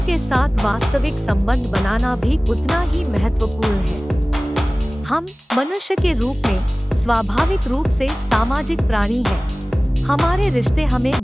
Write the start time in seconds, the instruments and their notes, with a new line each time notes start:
Already playing: analog synth bass A1
0.12 open hi-hat, shaker
0.23 closed hi-hat, shaker
0.35 kick, closed hi-hat, shaker
0.47 closed hi-hat
0.59 clap, open hi-hat, shaker
0.70 closed hi-hat, shaker
0.82 kick, clap, closed hi-hat, shaker
0.94 closed hi-hat
1.05 open hi-hat, shaker
1.17 closed hi-hat, shaker
1.29 kick, closed hi-hat, shaker
1.41 closed hi-hat
1.52 open hi-hat, shaker
1.64 open hi-hat, shaker
1.76 kick, clap, closed hi-hat, shaker
1.87 closed hi-hat
1.99 open hi-hat, shaker
2.11 closed hi-hat, shaker
2.23 analog synth bass D2, kick, closed hi-hat, shaker
2.34 closed hi-hat
2.46 open hi-hat, shaker
2.58 closed hi-hat, shaker
2.70 kick, clap, closed hi-hat, shaker
2.81 closed hi-hat
2.93 open hi-hat, shaker
3.05 closed hi-hat, shaker
3.16 kick, closed hi-hat, shaker
3.28 closed hi-hat
3.40 open hi-hat, shaker
3.52 closed hi-hat, shaker
3.63 kick, clap, closed hi-hat, shaker
3.75 closed hi-hat
3.87 open hi-hat, shaker
3.98 closed hi-hat, shaker
4.10 kick, closed hi-hat, shaker
4.22 closed hi-hat
4.34 clap, open hi-hat, shaker
4.45 closed hi-hat, shaker
4.57 kick, clap, closed hi-hat, shaker
4.69 closed hi-hat, shaker
4.80 open hi-hat, shaker
4.92 closed hi-hat, shaker
5.04 closed hi-hat, shaker
5.16 closed hi-hat, shaker
5.27 open hi-hat, shaker
5.39 open hi-hat, shaker
5.51 clap, closed hi-hat, shaker
5.63 closed hi-hat, shaker
5.74 open hi-hat, shaker
5.86 closed hi-hat, shaker
5.98 analog synth bass G1, kick, closed hi-hat, crash, shaker
6.09 closed hi-hat
6.21 open hi-hat, shaker
6.33 closed hi-hat, shaker
6.45 kick, clap, closed hi-hat, shaker
6.56 closed hi-hat
6.68 open hi-hat, shaker
6.80 closed hi-hat, shaker
6.91 kick, closed hi-hat, shaker
7.03 closed hi-hat
7.15 open hi-hat, shaker
7.27 closed hi-hat, shaker
7.38 kick, clap, closed hi-hat, shaker
7.50 closed hi-hat
7.62 open hi-hat, shaker
7.73 closed hi-hat, shaker
7.85 kick, closed hi-hat, shaker
7.97 closed hi-hat
8.09 clap, open hi-hat, shaker
8.20 closed hi-hat, shaker
8.32 kick, clap, closed hi-hat, shaker
8.44 closed hi-hat
8.55 open hi-hat, shaker
8.67 closed hi-hat, shaker
8.79 kick, closed hi-hat, shaker
8.91 closed hi-hat
9.02 open hi-hat, shaker
9.14 open hi-hat, shaker
9.26 kick, clap, closed hi-hat, shaker
9.38 closed hi-hat
9.49 open hi-hat, shaker
9.61 closed hi-hat, shaker
9.73 analog synth bass C2, kick, closed hi-hat, shaker
9.84 closed hi-hat
9.96 open hi-hat, shaker
10.08 closed hi-hat, shaker
10.20 kick, clap, closed hi-hat, shaker
10.31 closed hi-hat
10.43 open hi-hat, shaker
10.55 closed hi-hat, shaker
10.66 kick, closed hi-hat, shaker
10.78 closed hi-hat
10.90 open hi-hat, shaker
11.02 closed hi-hat, shaker
11.13 kick, clap, closed hi-hat, shaker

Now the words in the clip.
के साथ वास्तविक संबंध बनाना भी उतना ही महत्वपूर्ण है। हम मनुष्य के रूप में स्वाभाविक रूप से सामाजिक प्राणी हैं। हमारे रिश्ते हमें